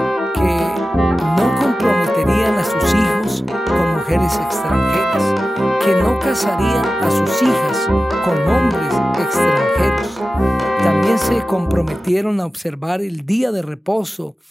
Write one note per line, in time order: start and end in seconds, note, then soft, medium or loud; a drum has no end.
0.00 0.20 G4 medium
0.00 0.19 C5 medium
0.05 davul high soft
0.16 0.25 G3 medium
0.16 0.24 E4 medium
0.16 0.38 G4 medium
0.16 0.38 A#4 medium
0.27 davul high soft
0.35 0.47 G2 medium
0.35 0.45 G3 medium
0.35 0.43 E4 medium
0.35 0.77 E4 medium
0.35 0.79 G#4 medium
0.35 davul low medium
0.57 0.65 G3 medium
0.57 0.65 E4 medium
0.57 davul high medium
0.74 0.82 G3 medium
0.74 0.83 E4 medium
0.74 0.94 E4 medium
0.74 0.95 G4 medium
0.74 davul high medium
0.92 1.18 F2 loud
0.92 1.04 G#3 medium
0.92 1.13 C4 medium
0.92 1.02 F4 medium
0.92 davul low loud
0.97 1.14 G4 loud
1.12 1.22 G4 medium
1.12 1.21 A#4 soft
1.17 1.26 G#3 medium
1.17 1.25 F4 medium
1.17 1.41 F4 medium
1.17 1.40 G#4 medium
1.17 davul high medium
1.37 1.60 C2 loud
1.37 1.47 G#3 medium
1.37 1.65 C4 medium
1.37 1.46 F4 medium
1.37 1.64 G4 medium
1.37 davul high medium
1.61 1.69 G#3 medium
1.61 1.69 F4 medium
1.61 1.81 G4 medium
1.61 1.81 A#4 medium
1.61 davul high medium
1.78 1.93 F2 medium
1.78 1.88 G#3 medium
1.78 1.90 F4 medium
1.78 2.03 C5 loud
1.78 davul high medium
1.82 2.04 G#4 medium
1.93 davul high soft
2.03 2.12 G#3 medium
2.03 2.11 F4 medium
2.03 2.22 A#4 medium
2.03 2.23 C#5 medium
2.03 davul high medium
2.14 davul high soft
2.23 2.35 C2 loud
2.23 2.32 G#3 medium
2.23 2.32 F4 medium
2.23 2.67 G#4 medium
2.23 2.69 C5 medium
2.23 davul low medium
2.44 2.52 G#3 medium
2.44 2.52 F4 medium
2.44 davul high medium
2.61 2.70 G#3 medium
2.61 2.69 F4 medium
2.61 davul high medium
2.66 2.85 A#4 medium
2.66 2.88 C#5 medium
2.80 3.05 F2 medium
2.80 2.91 G#3 medium
2.80 2.90 F4 medium
2.80 davul low medium
2.84 3.20 G#4 medium
2.84 3.21 C5 medium
2.93 davul high soft
3.04 3.13 G#3 medium
3.04 3.12 F4 soft
3.04 davul high medium
3.14 davul high soft
3.22 3.48 C2 medium
3.22 3.33 G#3 medium
3.22 3.33 F4 medium
3.22 davul high medium
3.35 davul high soft
3.47 3.56 G#3 medium
3.47 3.55 F4 medium
3.47 3.71 G4 medium
3.47 davul high medium
3.52 3.71 A#4 medium
3.58 davul high soft
3.66 3.80 F2 medium
3.66 3.76 G#3 medium
3.66 3.76 F4 medium
3.66 3.96 G#4 medium
3.66 3.97 C5 loud
3.66 davul high medium
3.66 davul low medium
3.80 davul high soft
3.89 3.99 G#3 medium
3.89 3.97 F4 medium
3.95 4.03 G4 medium
3.95 4.04 A#4 medium
4.01 4.14 G4 soft
4.01 4.14 A#4 medium
4.01 davul high soft
4.10 4.23 C2 medium
4.10 4.19 G#3 medium
4.10 4.19 F4 medium
4.10 4.54 F4 medium
4.10 4.55 G#4 medium
4.10 davul low medium
4.22 davul high soft
4.32 4.39 G#3 medium
4.32 4.39 F4 medium
4.32 davul high medium
4.41 davul high soft
4.50 4.58 G#3 medium
4.50 4.72 E4 medium
4.50 4.58 F4 soft
4.50 4.74 G4 medium
4.50 davul high medium
4.60 davul high soft
4.68 4.93 C2 medium
4.68 4.78 G3 medium
4.68 4.79 E4 medium
4.68 5.15 C5 medium
4.68 davul low medium
4.73 5.17 E5 loud
4.93 5.01 G3 soft
4.93 5.01 E4 soft
4.93 davul high medium
5.13 5.37 G2 medium
5.13 5.23 G3 medium
5.13 5.22 E4 medium
5.13 5.38 G4 medium
5.13 5.40 C5 loud
5.13 davul high medium
5.37 5.45 G3 medium
5.37 5.44 E4 medium
5.37 5.58 G4 medium
5.37 5.60 A#4 medium
5.37 davul high medium
5.56 5.70 C2 medium
5.56 5.66 G3 medium
5.56 5.66 E4 medium
5.56 5.83 G4 medium
5.56 5.83 C5 loud
5.56 davul high medium
5.68 davul high soft
5.79 5.88 G3 medium
5.79 5.87 E4 medium
5.79 6.03 A#4 medium
5.79 6.01 C#5 loud
5.79 davul high medium
5.91 davul high soft
5.97 6.12 G2 medium
5.97 6.08 G3 medium
5.97 6.06 E4 medium
5.97 6.25 C5 medium
5.97 davul low medium
6.02 6.24 G4 medium
6.20 6.29 G3 medium
6.20 6.27 E4 medium
6.20 6.40 A#4 medium
6.20 davul high medium
6.24 6.41 G4 medium
6.39 6.47 G3 medium
6.39 6.46 E4 medium
6.39 6.61 F4 medium
6.39 6.62 G#4 medium
6.39 davul high medium
6.57 6.81 C2 medium
6.57 6.67 G3 medium
6.57 6.67 E4 medium
6.57 6.86 E4 medium
6.57 6.85 G4 loud
6.57 davul low medium
6.81 6.90 G3 medium
6.81 6.88 E4 soft
6.81 7.05 A#4 loud
6.81 davul high medium
6.85 7.04 G4 medium
7.00 7.25 G2 medium
7.00 7.10 G3 medium
7.00 7.10 E4 medium
7.00 7.26 C5 medium
7.00 davul high medium
7.04 7.27 G4 medium
7.24 7.32 G3 medium
7.24 7.32 E4 medium
7.24 7.47 A#4 medium
7.24 7.47 C#5 medium
7.24 davul high medium
7.44 7.57 C2 medium
7.44 7.54 G3 medium
7.44 7.54 E4 medium
7.44 7.72 G4 medium
7.44 7.72 C5 loud
7.44 davul high medium
7.57 davul high soft
7.67 7.76 G3 medium
7.67 7.75 E4 medium
7.67 7.91 A#4 loud
7.67 davul high medium
7.72 7.90 G4 medium
7.80 davul high soft
7.86 7.99 G2 medium
7.86 7.97 G3 medium
7.86 7.95 E4 medium
7.86 8.13 C5 medium
7.86 davul low loud
7.90 8.12 G4 medium
8.09 8.18 G3 medium
8.09 8.17 E4 medium
8.09 8.28 C5 medium
8.09 8.29 E5 medium
8.09 davul high medium
8.27 8.36 G3 medium
8.27 8.34 E4 medium
8.27 8.48 A#4 medium
8.27 8.50 C#5 medium
8.27 davul high medium
8.46 8.70 F2 medium
8.46 8.56 G#3 medium
8.46 8.55 F4 medium
8.46 8.71 G#4 medium
8.46 8.72 C5 loud
8.46 davul low loud
8.70 8.78 G#3 medium
8.70 8.77 F4 medium
8.70 8.92 G4 medium
8.70 8.93 A#4 medium
8.70 davul high medium
8.88 9.13 C2 medium
8.88 9.00 G#3 medium
8.88 8.99 F4 medium
8.88 9.17 F4 medium
8.88 9.19 G#4 medium
8.88 davul high medium
9.13 9.22 G#3 medium
9.13 9.21 F4 medium
9.13 9.36 G4 medium
9.13 davul high medium
9.17 9.37 A#4 loud
9.32 9.47 F2 medium
9.32 9.44 G#3 medium
9.32 9.42 F4 medium
9.32 9.60 G#4 medium
9.32 9.61 C5 loud
9.32 davul high medium
9.56 9.66 G#3 medium
9.56 9.64 F4 medium
9.56 9.80 A#4 medium
9.56 davul high medium
9.60 9.79 C#5 loud
9.67 davul high soft
9.75 9.89 C2 medium
9.75 9.87 G#3 medium
9.75 9.84 F4 medium
9.75 10.00 G#4 medium
9.75 9.99 C5 medium
9.75 davul low medium
9.97 10.08 G#3 medium
9.97 10.05 F4 medium
9.97 davul high medium
10.16 10.25 G#3 medium
10.16 10.24 F4 medium
10.16 10.40 F4 medium
10.16 10.40 G#4 medium
10.16 davul high medium
10.34 10.60 C2 medium
10.34 10.46 G3 medium
10.34 10.44 E4 medium
10.34 davul low loud
10.38 11.90 G4 medium
10.38 11.90 C5 loud
10.47 davul high soft
10.59 10.68 G3 medium
10.59 10.67 E4 medium
10.59 davul high medium
10.70 davul high soft
10.78 11.02 G2 loud
10.78 10.90 G3 medium
10.78 10.88 E4 medium
10.78 davul high medium
10.92 davul high soft
11.03 11.12 G3 medium
11.03 11.11 E4 medium
11.03 davul high medium
11.13 davul high soft
11.21 11.35 C2 medium
11.21 11.33 G3 medium
11.21 11.32 E4 medium
11.21 davul high medium
11.21 davul low medium
11.35 davul high soft
11.46 11.56 G3 soft
11.46 11.54 E4 medium
11.57 davul high soft
11.65 11.78 G2 medium
11.65 11.75 G3 soft
11.65 11.74 E4 medium
11.65 davul low medium
11.77 davul high soft
11.86 11.96 G3 medium
11.86 11.94 E4 medium
11.86 davul high medium
11.98 davul high soft
12.04 12.09 E4 medium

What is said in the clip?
que no comprometerían a sus hijos con mujeres extranjeras, que no casarían a sus hijas con hombres extranjeros. También se comprometieron a observar el día de reposo